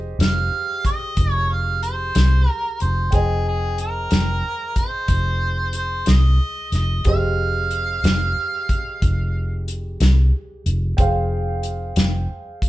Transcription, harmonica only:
0.22 F5
0.86 D#5
1.32 C#5
1.52 F5
1.83 C5
2.49 A#4
2.81 C5
3.13 G#4
3.48 G#4
3.81 A#4
4.79 C5
5.77 C5
6.09 D#5
6.75 D#5
7.08 F5

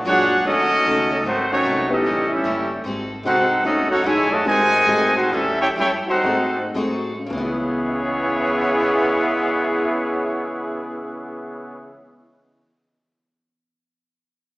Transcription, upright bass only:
0.05 F#2
0.44 D#2
0.84 C#2
1.24 G#1
1.64 C2
2.04 A1
2.44 F#1
2.84 G#1
3.23 C2
3.64 D#2
4.04 F#2
4.45 G#2
4.87 A2
5.30 E2
5.76 F#2
6.06 muted upright bass stroke
6.23 G#2
6.74 A2
7.30 C#2

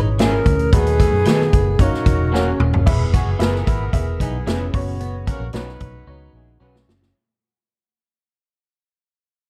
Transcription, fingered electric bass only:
Already playing: G#1
0.46 D2
0.73 D#2
1.12 F#2
1.26 D#3
1.53 F#1
1.79 F#1
1.93 muted fingered electric bass stroke
2.06 E1
2.60 D#1
2.87 E1
3.27 F#1
3.40 F#1
3.67 G#1
3.93 E1
4.20 B1
4.46 F1
4.74 F#1
5.40 A#1
5.54 B1
5.81 B1
6.07 C#2
6.33 A#1
6.61 B1
6.88 F#1

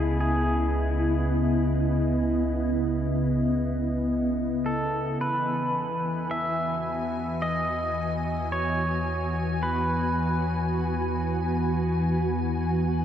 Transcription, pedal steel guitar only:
Already playing: G#4
0.20 G#4
4.66 A4
5.21 B4
6.31 E5
7.42 D#5
8.52 C#5
9.63 B4

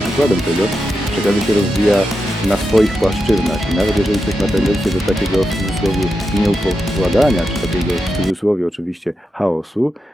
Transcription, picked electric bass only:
0.04 F#1
0.21 C#1
0.39 A1
0.56 C#1
0.90 G1
1.07 C#1
1.41 F#1
1.58 C#1
1.76 B1
2.27 A1
2.44 C#1
2.61 C#1
2.78 C#1
2.95 C#1
3.12 C#1
3.29 C#1
3.45 C#1
3.62 C#2
3.81 C#1
3.97 C#1
4.14 C#1
4.31 C#1
4.49 C#1
4.66 C#1
4.83 G#1
5.17 A1
5.34 A1
5.51 A1
5.68 A1
5.86 A1
6.03 A1
6.20 A1
6.36 A2
6.54 A1
6.71 A1
6.88 A1
7.04 A1
7.22 A1
7.38 A1
7.55 A1
7.90 F#1
8.06 F#1
8.24 F#1

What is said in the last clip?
przykładem tego, że każdy się rozwija na swoich płaszczyznach i nawet jeżeli ktoś ma Mhm. Tendencję do takiego w cudzysłowie nieupokładania, czy takiego w cudzysłowie oczywiście chaosu,